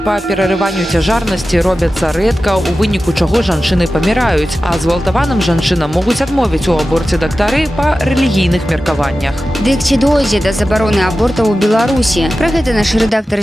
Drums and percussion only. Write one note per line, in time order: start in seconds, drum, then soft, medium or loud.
0.93 kick loud
0.93 closed hi-hat medium
0.93 crash loud
1.02 cross-stick soft
1.02 closed hi-hat soft
1.10 closed hi-hat loud
1.10 closed hi-hat medium
1.10 shaker medium
1.27 snare loud
1.27 closed hi-hat medium
1.36 shaker soft
1.45 snare loud
1.45 closed hi-hat loud
1.45 closed hi-hat medium
1.45 shaker medium
1.53 kick loud
1.62 closed hi-hat medium
1.79 kick loud
1.79 closed hi-hat loud
1.79 closed hi-hat medium
1.79 shaker medium
1.88 cross-stick soft
1.88 snare medium
1.96 snare loud
1.96 closed hi-hat medium
2.05 kick medium
2.05 cross-stick soft
2.05 shaker soft
2.14 closed hi-hat loud
2.14 closed hi-hat medium
2.14 shaker medium
2.31 kick loud
2.31 closed hi-hat medium
2.40 cross-stick soft
2.48 closed hi-hat medium
2.48 open hi-hat medium
2.48 shaker medium
2.65 snare loud
2.65 closed hi-hat medium
2.74 closed hi-hat soft
2.74 shaker soft
2.83 closed hi-hat loud
2.83 closed hi-hat medium
2.83 shaker medium
2.91 kick loud
2.91 snare medium
3.00 closed hi-hat medium
3.08 cross-stick soft
3.08 closed hi-hat soft
3.17 kick loud
3.17 snare soft
3.17 closed hi-hat medium
3.17 shaker medium
3.34 snare loud
3.34 closed hi-hat medium
3.43 kick medium
3.43 cross-stick soft
3.43 snare soft
3.43 shaker soft
3.52 cross-stick soft
3.52 snare medium
3.52 closed hi-hat medium
3.52 shaker medium
3.69 kick loud
3.69 closed hi-hat medium
3.77 cross-stick soft
3.77 closed hi-hat soft
3.86 closed hi-hat medium
3.86 shaker medium
4.03 snare loud
4.03 closed hi-hat medium
4.12 shaker soft
4.21 closed hi-hat medium
4.21 shaker medium
4.29 kick loud
4.29 snare soft
4.38 closed hi-hat medium
4.55 kick loud
4.55 closed hi-hat medium
4.55 shaker medium
4.64 cross-stick soft
4.64 snare medium
4.72 snare loud
4.72 closed hi-hat medium
4.81 kick medium
4.81 cross-stick soft
4.81 shaker soft
4.90 snare loud
4.90 closed hi-hat medium
4.90 shaker medium
5.07 kick loud
5.07 closed hi-hat medium
5.15 cross-stick soft
5.24 closed hi-hat medium
5.24 open hi-hat medium
5.24 shaker medium
5.41 snare loud
5.41 closed hi-hat medium
5.50 closed hi-hat soft
5.50 shaker soft
5.58 closed hi-hat medium
5.58 shaker medium
5.67 kick loud
5.67 snare soft
5.76 closed hi-hat medium
5.84 cross-stick soft
5.84 closed hi-hat soft
5.93 kick loud
5.93 snare loud
5.93 snare soft
5.93 closed hi-hat medium
5.93 shaker medium
6.02 snare loud
6.02 closed hi-hat medium
6.10 snare loud
6.10 closed hi-hat medium
6.19 kick medium
6.19 cross-stick soft
6.19 snare loud
6.19 closed hi-hat medium
6.19 shaker soft
6.27 cross-stick soft
6.27 snare medium
6.27 closed hi-hat medium
6.27 shaker medium
6.45 kick loud
6.45 closed hi-hat medium
6.53 cross-stick soft
6.53 closed hi-hat soft
6.62 closed hi-hat medium
6.62 shaker medium
6.79 snare loud
6.79 closed hi-hat medium
6.88 shaker soft
6.96 snare loud
6.96 closed hi-hat medium
6.96 shaker medium
7.05 kick loud
7.14 closed hi-hat medium
7.31 kick loud
7.31 closed hi-hat medium
7.31 shaker medium
7.40 cross-stick soft
7.40 snare medium
7.48 snare loud
7.48 closed hi-hat medium
7.57 kick medium
7.57 cross-stick soft
7.57 shaker soft
7.65 closed hi-hat medium
7.65 shaker medium
7.83 kick loud
7.83 closed hi-hat medium
7.91 cross-stick soft
8.00 closed hi-hat medium
8.00 open hi-hat medium
8.00 shaker medium
8.17 snare loud
8.17 closed hi-hat medium
8.26 closed hi-hat soft
8.26 shaker soft
8.34 closed hi-hat loud
8.34 closed hi-hat medium
8.34 shaker medium
8.43 kick loud
8.43 snare soft
8.52 closed hi-hat medium
8.60 cross-stick soft
8.60 closed hi-hat soft
8.69 kick loud
8.69 snare soft
8.69 closed hi-hat medium
8.69 shaker medium
8.86 snare loud
8.86 closed hi-hat medium
8.95 kick medium
8.95 cross-stick soft
8.95 snare soft
8.95 shaker soft
9.03 cross-stick soft
9.03 snare medium
9.03 closed hi-hat medium
9.03 shaker medium
9.21 kick loud
9.21 closed hi-hat medium
9.29 cross-stick soft
9.29 closed hi-hat soft
9.38 closed hi-hat loud
9.38 closed hi-hat medium
9.38 shaker medium
9.55 snare loud
9.55 closed hi-hat medium
9.64 shaker soft
9.72 closed hi-hat loud
9.72 closed hi-hat medium
9.72 shaker medium
9.81 kick loud
9.81 snare soft
9.90 closed hi-hat medium
10.07 kick loud
10.07 snare medium
10.07 closed hi-hat medium
10.07 shaker medium
10.11 snare medium
10.11 closed hi-hat medium
10.15 cross-stick soft
10.15 snare medium
10.15 closed hi-hat medium
10.20 snare medium
10.20 closed hi-hat medium
10.24 snare loud
10.24 closed hi-hat medium
10.33 kick medium
10.33 cross-stick soft
10.33 shaker soft
10.41 closed hi-hat loud
10.41 closed hi-hat medium
10.41 shaker medium
10.58 kick loud
10.58 closed hi-hat medium
10.67 cross-stick soft
10.67 shaker soft
10.76 closed hi-hat medium
10.76 open hi-hat medium
10.76 shaker medium
10.93 snare loud
10.93 closed hi-hat medium
11.02 closed hi-hat soft
11.02 shaker soft
11.10 snare loud
11.10 closed hi-hat loud
11.10 closed hi-hat medium
11.10 shaker medium
11.19 kick loud
11.19 snare loud
11.19 closed hi-hat medium
11.27 snare loud
11.27 closed hi-hat medium
11.36 cross-stick soft
11.36 snare loud
11.36 closed hi-hat medium
11.36 shaker soft
11.45 snare soft
11.45 closed hi-hat medium
11.45 shaker medium
11.62 snare loud
11.62 closed hi-hat medium
11.71 snare loud
11.71 snare medium
11.71 closed hi-hat medium
11.71 shaker soft
11.79 snare loud
11.79 snare medium
11.79 closed hi-hat medium
11.79 closed hi-hat loud
11.79 shaker medium
11.88 snare loud
11.88 snare medium
11.88 closed hi-hat medium
11.96 kick loud
11.96 closed hi-hat medium
12.05 cross-stick soft
12.05 closed hi-hat soft
12.14 closed hi-hat medium
12.14 shaker medium
12.31 snare loud
12.31 closed hi-hat medium
12.40 shaker soft
12.48 snare loud
12.48 closed hi-hat medium
12.48 closed hi-hat loud
12.48 shaker medium
12.57 kick loud
12.65 closed hi-hat medium
12.83 kick loud
12.83 closed hi-hat medium
12.83 closed hi-hat loud
12.83 shaker medium
12.91 cross-stick medium
12.91 snare medium
13.00 snare loud
13.00 closed hi-hat medium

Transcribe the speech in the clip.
па перарыванню цяжарнасці робяцца рэдка у у выніку чаго жанчыны паміраюць а згвалтаваным жанчынам могуць адмовіць у аборце дактары па рэлігійных меркаваннях. Дык ці дойдзе да забароны абортаў у беларусі? Пра гэта наш рэдактор